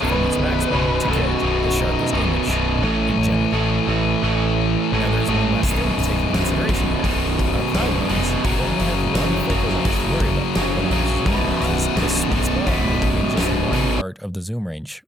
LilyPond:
<<
  \new Staff \with { instrumentName = "Lead electric guitar" } { \time 4/4 \key fis \dorian \tempo 4 = 85 b'4. a'16 fis'8. dis'8 r4 | r1 | r1 | r1 |
b'8 fis''8 a''4 b''8 r4. | }
  \new Staff \with { instrumentName = "Distorted electric guitar" } { \clef bass \time 4/4 \key fis \dorian <b,, fis, b,>4 <b,, fis, b,>8 <b,, fis, b,>8 <b,, fis, b,>4 <b,, fis, b,>8 <b,, fis, b,>8 | <a, e a>4 <a, e a>8 <a, e a>8 <a, e a>4 <a, e a>8 <a, e a>8 | <b,, fis, b,>4 <b,, fis, b,>8 <b,, fis, b,>8 <b,, fis, b,>4 <b,, fis, b,>8 <b,, fis, b,>8 | <fis, cis fis>4 <fis, cis fis>8 <fis, cis fis>8 <fis, cis fis>4 <fis, cis fis>8 <fis, cis fis>8 |
<b,, fis, b,>4 <b,, fis, b,>8 <b,, fis, b,>8 <b,, fis, b,>4 <b,, fis, b,>8 <b,, fis, b,>8 | }
  \new Staff \with { instrumentName = "Overdriven electric guitar" } { \clef bass \time 4/4 \key fis \dorian <b,, fis, b,>4 <b,, fis, b,>8 <b,, fis, b,>8 <b,, fis, b,>4 <b,, fis, b,>8 <b,, fis, b,>8 | <a, e a>4 <a, e a>8 <a, e a>8 <a, e a>4 <a, e a>8 <a, e a>8 | <b,, fis, b,>4 <b,, fis, b,>8 <b,, fis, b,>8 <b,, fis, b,>4 <b,, fis, b,>8 <b,, fis, b,>8 | <fis, cis fis>4 <fis, cis fis>8 <fis, cis fis>8 <fis, cis fis>4 <fis, cis fis>8 <fis, cis fis>8 |
<b,, fis, b,>4 <b,, fis, b,>8 <b,, fis, b,>8 <b,, fis, b,>4 <b,, fis, b,>8 <b,, fis, b,>8 | }
  \new Staff \with { instrumentName = "Picked electric bass" } { \clef bass \time 4/4 \key fis \dorian b,,,8 b,,,8 b,,,8 b,,,8 b,,,4 b,,,8 b,,,8 | a,,8 a,,8 a,,8 a,,8 a,,4 a,,8 a,,8 | b,,,8 b,,,8 b,,,8 b,,,8 b,,,4 b,,,8 eis,,8 | fis,,8 fis,,8 fis,,8 fis,,8 fis,,4 fis,,8 ais,,8 |
b,,,8 b,,,8 b,,,8 b,,,8 b,,,4 b,,,8 gis,,8 | }
  \new DrumStaff \with { instrumentName = "Drums" } \drummode { \time 4/4 r4 r4 r4 r4 | r4 r4 r4 r4 | <hho bd>8 hho8 <hho sn>8 <hho bd>8 <hho bd>8 <hho bd>8 <hho sn>8 hho8 | <hho bd>8 hho8 <hho sn>8 <hho bd>16 sn16 <hho bd>8 <hho bd>8 <hho sn>8 hho8 |
<hho bd>8 hho8 <hho sn>8 <hho bd>8 <hho bd>8 <hho bd>8 <hho sn>8 hho8 | }
>>